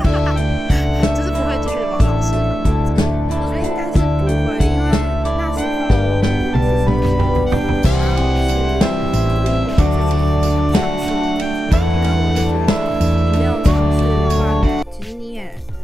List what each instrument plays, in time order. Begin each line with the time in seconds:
0.03 picked electric bass D2, twelve-string acoustic guitar D3 A3 D4 E4 A4, harmonium E3 A3 D4 A4, reed electric piano E4 A4 D5, harmonica E5, kick, crash
0.35 clean electric guitar A3, twelve-string acoustic guitar D4 E4 A4, harmonica G5, closed hi-hat
0.68 picked electric bass C#2, clean electric guitar D3, twelve-string acoustic guitar A3 D4 E4 A4, harmonica F#5, kick, closed hi-hat
1.00 twelve-string acoustic guitar A3 D4 E4 A4, snare, closed hi-hat
1.04 harmonica E5
1.33 twelve-string acoustic guitar A3 D4 E4 A4, closed hi-hat
1.66 twelve-string acoustic guitar D4 E4 A4, harmonica D5, closed hi-hat
1.99 picked electric bass A1, twelve-string acoustic guitar A2 D3 A3 D4 E4 A4, reed electric piano E4 A4 D5, harmonica E5, kick, closed hi-hat
2.32 twelve-string acoustic guitar A3 D4 E4 A4, closed hi-hat
2.64 picked electric bass D2, clean electric guitar D3, twelve-string acoustic guitar A3 D4 E4 A4, kick, closed hi-hat
2.95 twelve-string acoustic guitar A2 D3 A3 D4 E4 A4, snare, closed hi-hat
3.29 twelve-string acoustic guitar A3 D4 E4 A4, reed electric piano A5, closed hi-hat
3.62 twelve-string acoustic guitar A3 D4 E4 A4, reed electric piano F#5, closed hi-hat
3.93 picked electric bass D2, twelve-string acoustic guitar D3 A3 D4 E4 A4, harmonium A3, reed electric piano E4 A4 D5, harmonica E5, kick, closed hi-hat
4.27 clean electric guitar A3, twelve-string acoustic guitar D4 E4 A4, harmonica G5, closed hi-hat
4.59 picked electric bass C#2, clean electric guitar D3, twelve-string acoustic guitar A3 D4 E4 A4, harmonica F#5, kick, closed hi-hat
4.91 twelve-string acoustic guitar A3 D4 E4 A4, harmonica E5, snare, closed hi-hat
5.24 twelve-string acoustic guitar A3 D4 E4 A4, harmonica D5, closed hi-hat
5.56 twelve-string acoustic guitar D4 E4 A4, harmonica G5, closed hi-hat
5.89 picked electric bass G1, clean electric guitar G2, twelve-string acoustic guitar G3 D4 G4 B4, harmonium G3 B3 B4, reed electric piano G4 B4 D5, kick, snare
6.22 clean electric guitar B3, twelve-string acoustic guitar D4 G4 B4, harmonica G5, snare
6.54 picked electric bass B1, twelve-string acoustic guitar G3 D4 G4 B4, harmonica A5, high tom
6.87 twelve-string acoustic guitar G3 D4 G4 B4, clean electric guitar B3, harmonica B5, mid tom
7.04 mid tom
7.19 twelve-string acoustic guitar G3 D4 G4 B4, mid tom
7.36 floor tom
7.46 harmonica F#5
7.52 twelve-string acoustic guitar D4 G4 B4, harmonica G5, floor tom
7.69 floor tom
7.83 picked electric bass C2, twelve-string acoustic guitar C3 E3 G3 C4 E4 C5, harmonium G3 C4 E4 C5, reed electric piano G4 C5 E5, clean electric guitar G4, harmonica F#5, kick, crash, tambourine
8.17 twelve-string acoustic guitar G3 C4 E4 C5, ride
8.48 twelve-string acoustic guitar G3 C4 E4 C5, ride, tambourine
8.80 twelve-string acoustic guitar C3 E3 G3 C4 E4 C5, clean electric guitar G4, harmonica E5, snare, ride
9.13 picked electric bass A1, twelve-string acoustic guitar G3 C4 E4 C5, ride, tambourine
9.29 tambourine
9.46 twelve-string acoustic guitar G3 C4 E4 C5, ride, tambourine
9.78 picked electric bass D2, twelve-string acoustic guitar D3 A3 D4 F#4 A4, harmonium F#3 A3 D4 A4, reed electric piano F#3 A4 D5, harmonica D5, kick, ride, tambourine
10.09 twelve-string acoustic guitar D4 F#4 A4, ride, tambourine
10.43 twelve-string acoustic guitar A3 D4 F#4 A4, ride, tambourine
10.74 twelve-string acoustic guitar D3 A3 D4 F#4 A4, harmonica F#5, snare, ride
11.05 twelve-string acoustic guitar A3 D4 F#4 A4, ride
11.23 tambourine
11.38 twelve-string acoustic guitar D4 A4, harmonica G5, ride, tambourine
11.71 picked electric bass E2, twelve-string acoustic guitar E3 A3 D4 E4 A4, harmonium E3 A3 D4, reed electric piano E4 A4 D5, harmonica F#5, kick, ride, tambourine
12.04 twelve-string acoustic guitar D4 E4 A4, ride, tambourine
12.36 twelve-string acoustic guitar A3 D4 E4 A4, ride, tambourine
12.68 twelve-string acoustic guitar E3 A3 D4 E4 A4, harmonica E5, snare, ride
13.00 picked electric bass E2, twelve-string acoustic guitar A3 D4 E4, ride, tambourine
13.04 twelve-string acoustic guitar A4
13.17 tambourine
13.33 twelve-string acoustic guitar D4 E4 A4, ride, tambourine
13.64 picked electric bass D2, twelve-string acoustic guitar D3 A3 D4 F#4 A4, reed electric piano F#3 A4 D5, harmonium F#3, harmonica D5, kick, ride, tambourine
13.99 twelve-string acoustic guitar D4 F#4 A4, ride
14.29 twelve-string acoustic guitar A3 D4 F#4 A4, harmonica C#5, ride, tambourine
14.47 tambourine
14.63 twelve-string acoustic guitar D3 A3 D4 F#4 A4, harmonica F#5, kick, tambourine
14.79 tambourine